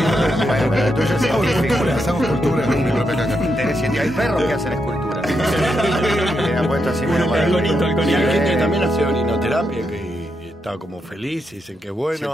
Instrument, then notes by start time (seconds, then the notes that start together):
pipe organ
Already playing: B4
0.07 G#1 G#2 A3 F#4
0.28 B3
0.48 A1 A2 C#4 E4 C#5
0.70 F#4
0.91 G#4
1.34 C#2 C#3 F#4
1.79 E4
2.23 B1 B2 B3 G#4 E5
2.46 A3
2.68 A1 A2 C#4 F#4
2.92 D#4
3.17 G#1 G#2 E4
3.66 A1 A2 F#4
3.91 E4
4.17 B1 B2 D#4 G#4 D#5
4.70 C#2 C#3 C#5
4.96 D#5
5.23 D#2 D#3 C#4 F#4
5.51 B3
5.80 A3
6.09 G#3
6.38 E2 E3 G#3 B3 E4 G#4 B4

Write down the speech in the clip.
Bueno, pero es Hago científico. esculturas, hago esculturas con mi propia caca. Hay perros que hacen escultura. Le ha puesto así medio El para- conito, el Y hay gente que también hace orinoterapia que está como feliz y dicen que es ¿Se bueno.